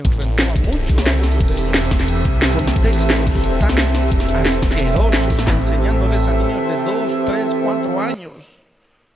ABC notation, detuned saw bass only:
X:1
M:4/4
L:1/8
Q:1/4=177
K:Am
V:1 name="Detuned saw bass" clef=bass
A,,,4- A,,, C,,3 | E,,,4- E,,, C,,3 | A,,,4- A,,, C,,3 | E,,,4- E,,, A,,,3 |
A,,,6 z2 | z8 |]